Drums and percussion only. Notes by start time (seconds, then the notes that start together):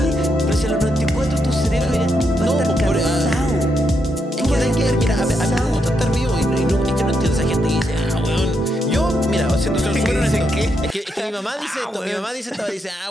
0.12 open hi-hat, shaker
0.24 shaker
0.40 open hi-hat, shaker
0.52 kick, open hi-hat, shaker
0.68 shaker
0.81 shaker
0.96 open hi-hat, shaker
1.08 finger snap, kick, open hi-hat, shaker
1.24 open hi-hat, shaker
1.37 shaker
1.53 open hi-hat, shaker
1.64 kick, open hi-hat, shaker
1.81 open hi-hat, shaker
1.94 shaker
2.08 open hi-hat, shaker
2.20 kick, open hi-hat, shaker
2.37 open hi-hat, shaker
2.50 shaker
2.65 open hi-hat, shaker
2.77 kick, open hi-hat, shaker
2.93 shaker
3.05 shaker
3.20 open hi-hat, shaker
3.33 finger snap, kick, open hi-hat, shaker
3.48 open hi-hat, shaker
3.61 shaker
3.77 open hi-hat, shaker
3.89 kick, open hi-hat, shaker
4.05 open hi-hat, shaker
4.17 shaker
4.32 open hi-hat, shaker
4.44 kick, open hi-hat, shaker
4.60 open hi-hat, shaker
4.73 shaker
4.89 open hi-hat, shaker
5.01 kick, open hi-hat, shaker
5.17 shaker
5.30 shaker
5.45 open hi-hat, shaker
5.57 finger snap, kick, open hi-hat, shaker
5.73 open hi-hat, shaker
5.86 shaker
6.01 open hi-hat, shaker
6.13 kick, open hi-hat, shaker
6.29 open hi-hat, shaker
6.42 shaker
6.57 open hi-hat, shaker
6.69 kick, open hi-hat, shaker
6.85 open hi-hat, shaker
6.98 shaker
7.13 open hi-hat, shaker
7.25 kick, open hi-hat, shaker
7.42 shaker
7.54 shaker
7.69 open hi-hat, shaker
7.82 finger snap, kick, open hi-hat, shaker
7.97 open hi-hat, shaker
8.10 shaker
8.25 open hi-hat, shaker
8.38 kick, open hi-hat, shaker
8.53 open hi-hat, shaker
8.66 shaker
8.81 open hi-hat, shaker
8.94 kick, open hi-hat, shaker
9.10 open hi-hat, shaker
9.23 shaker
9.38 open hi-hat, shaker
9.50 kick, mid tom, open hi-hat, shaker
9.66 shaker
9.78 shaker
9.93 open hi-hat, shaker
10.06 finger snap, kick, open hi-hat, shaker
10.22 mid tom, open hi-hat, shaker
10.34 high bongo, shaker
10.49 open hi-hat, shaker
10.61 kick, open hi-hat, shaker
10.78 open hi-hat, shaker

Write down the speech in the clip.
quería? Pero si a los 94 tu cerebro Me- ya va No, a estar pues, por- cansado. Es que, a mí me gusta estar vivo y, y no- yo no entiendo esa gente que dice, ah, weón. Yo, mira, siendo súper ¿Qué honesto. qué? Es que, es que mi mamá dice Ah, esto, mi mamá dice esto, dice, ah,